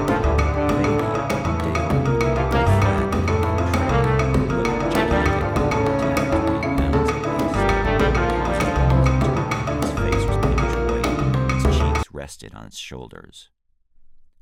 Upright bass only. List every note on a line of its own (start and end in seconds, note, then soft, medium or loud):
0.00 0.18 G1 medium
0.23 0.66 D2 medium
0.68 1.39 A1 medium
1.44 1.87 E2 medium
1.90 2.61 C2 medium
2.66 3.09 G2 medium
3.12 3.83 F2 medium
3.88 4.31 C2 loud
4.34 5.05 G1 medium
5.10 5.53 D2 medium
5.56 6.27 A1 medium
6.32 6.74 E2 medium
6.78 7.48 D2 medium
7.54 7.96 G1 medium
7.99 8.70 A#1 medium
8.75 9.18 C2 loud
9.21 9.91 D2 medium
9.97 10.40 G1 medium
10.43 11.13 A#1 medium
11.19 11.61 C2 medium
11.65 12.03 D2 medium